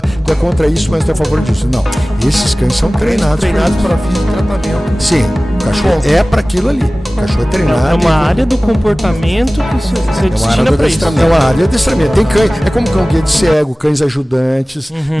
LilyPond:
<<
  \new Staff \with { instrumentName = "Analog polysynth" } { \clef bass \time 4/4 \key gis \phrygian \tempo 4 = 124 r2. r8. <b, gis dis'>16 | r8. <b, gis dis'>16 r2 <b, gis dis'>4~ | <b, gis dis'>2.~ <b, gis dis'>8. <b, gis dis'>16 | r2. <b, gis dis'>4 |
r2. r8. <cis a e'>16 | r8. <cis a e'>16 r2 <cis a e'>4~ | <cis a e'>2.~ <cis a e'>8. <cis a e'>16 | }
  \new Staff \with { instrumentName = "Synth arpeggio sound" } { \clef bass \time 4/4 \key gis \phrygian gis16 dis16 gis16 b'16 gis16 gis16 gis16 gis16 gis'16 fis16 b'16 gis16 gis16 dis16 gis16 b'16 | gis16 gis16 gis16 gis16 gis'16 fis16 b'16 gis16 gis16 dis16 gis16 b'16 gis16 gis16 gis16 gis16 | gis'16 fis16 b'16 gis16 gis16 dis16 gis16 b'16 gis16 gis16 gis16 gis16 gis'16 fis16 b'16 gis16 | gis16 dis16 gis16 b'16 gis16 gis16 gis16 gis16 gis'16 fis16 b'16 gis16 r16 dis16 gis16 b'16 |
gis16 a16 gis16 gis16 gis'16 fis16 b'16 gis16 gis16 dis16 a16 b'16 gis16 a16 gis16 gis16 | gis'16 fis16 b'16 gis16 gis16 dis16 a16 b'16 gis16 a16 gis16 gis16 gis'16 fis16 b'16 gis16 | gis16 dis16 a16 b'16 gis16 a16 gis16 gis16 gis'16 fis16 b'16 gis16 gis16 dis16 a16 b'16 | }
  \new Staff \with { instrumentName = "Detuned saw bass" } { \clef bass \time 4/4 \key gis \phrygian r8 gis,,16 r8. gis,,16 r8 gis,,16 gis,,16 r8. gis,,16 r16 | r8 gis,,16 r8. gis,,16 r8 gis,,16 gis,,16 r8. gis,,16 r16 | r8 gis,,16 r8. gis,,16 r8 gis,,16 gis,,16 r8. gis,,16 r16 | r8 gis,,16 r8. gis,,16 r8 gis,,16 gis,,16 r8. gis,,16 r16 |
r8 gis,,16 r8. gis,,16 r8 gis,,16 gis,,16 r8. gis,,16 r16 | r8 gis,,16 r8. gis,,16 r8 gis,,16 gis,,16 r8. gis,,16 r16 | r8 gis,,16 r8. gis,,16 r8 gis,,16 gis,,16 r8. gis,,16 r16 | }
  \new DrumStaff \with { instrumentName = "Drums" } \drummode { \time 4/4 bd8 hho8 bd8 hho8 bd8 hho8 bd8 hho8 | bd8 hho8 bd8 hho8 bd8 hho8 bd8 hho8 | bd8 hho8 bd8 hho8 bd8 hho8 bd8 hho8 | bd8 hho8 bd8 hho8 bd8 hho8 bd8 hho8 |
bd8 hho8 bd8 hho8 bd8 hho8 bd8 hho8 | bd8 hho8 bd8 hho8 bd8 hho8 bd8 hho8 | bd8 hho8 bd8 hho8 bd8 hho8 bd8 hho8 | }
>>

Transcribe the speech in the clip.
tu é contra isso, mas tu é a favor disso. Não. Esses cães são treinados, treinados para, para fins de tratamento. Sim, o cachorro Ponto. é para aquilo ali cachorro é treinado. É uma área do comportamento que você é, é uma área para isso. É uma área de adestramento. Tem cães, é como cão guia de cego, cães ajudantes, uhum.